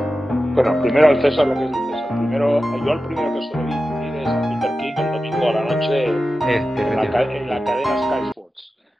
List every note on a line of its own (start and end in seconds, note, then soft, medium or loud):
0.00 0.24 G1 medium
0.00 0.24 G2 medium
0.00 0.62 D#4 medium
0.00 0.62 G4 medium
0.00 0.64 C5 medium
0.30 0.58 E1 medium
0.30 0.58 E2 medium
0.65 0.96 F1 medium
0.65 0.96 F2 medium
0.65 0.82 A4 medium
0.65 0.82 C5 medium
0.65 0.83 D#5 loud
0.83 1.01 D5 medium
1.01 1.21 A3 medium
1.01 1.22 C4 soft
1.01 1.22 F4 medium
1.01 1.37 D#5 medium
1.37 1.68 C2 medium
1.37 1.68 C3 medium
1.37 1.55 A4 medium
1.37 1.55 C5 medium
1.37 1.55 F5 medium
1.56 1.73 G5 medium
1.73 1.94 A3 medium
1.73 1.94 C4 soft
1.73 1.94 F4 medium
1.73 1.91 A#5 loud
1.92 2.60 D5 medium
1.92 2.60 F5 medium
1.92 2.64 G#5 medium
2.10 2.40 A#1 medium
2.10 2.40 A#2 medium
2.45 2.65 A#3 medium
2.45 2.65 D4 medium
2.45 2.66 F4 medium
2.63 3.17 C6 loud
2.81 3.12 F1 medium
2.81 3.12 F2 medium
3.16 3.37 A#3 medium
3.16 3.37 D4 medium
3.16 3.37 F4 medium
3.16 3.68 D#5 medium
3.16 3.68 G5 medium
3.16 3.71 A#5 medium
3.53 3.84 D#2 medium
3.53 3.84 D#3 medium
3.71 4.25 G#5 loud
3.90 4.09 A#3 medium
3.90 4.10 D#4 medium
3.90 4.10 G4 medium
4.25 4.56 A#1 medium
4.25 4.56 A#2 medium
4.25 4.42 A#4 medium
4.25 4.42 D#5 medium
4.25 4.43 G5 loud
4.43 4.61 G#5 loud
4.61 4.81 A#3 medium
4.61 4.81 D#4 medium
4.61 4.82 G4 medium
4.61 4.79 G5 loud
4.79 4.97 F5 medium
4.96 5.26 D#3 medium
4.96 5.27 G4 medium
4.96 5.31 A#4 medium
4.96 5.31 D#5 medium
4.96 5.30 G5 loud
5.32 5.61 F3 medium
5.32 5.63 G#4 loud
5.32 5.68 G5 loud
5.69 5.98 D#3 medium
5.69 6.38 G4 medium
5.69 6.38 A#4 medium
5.69 6.40 D#5 loud
6.05 6.34 D3 medium
6.05 6.35 F4 loud
6.41 6.72 C2 medium
6.41 6.71 C3 medium
6.41 6.75 D#5 medium
6.41 6.77 A#5 loud
6.77 6.97 G#3 medium
6.77 6.97 D#4 medium
6.77 6.97 G#4 medium
6.77 7.63 C5 medium
6.77 7.63 D#5 medium
6.77 7.67 G#5 loud
7.13 7.43 C2 medium
7.13 7.43 C3 medium
7.49 7.68 G#3 medium
7.49 7.69 D#4 medium
7.49 7.69 G#4 medium
7.66 7.85 A#5 loud
7.84 8.16 C2 medium
7.84 8.15 C3 loud
7.84 8.02 D#5 loud
7.84 8.02 G#5 loud
7.84 8.03 C6 loud
8.02 8.32 A#5 loud
8.21 8.32 G#3 medium
8.21 8.32 D#4 medium
8.21 8.32 G#4 medium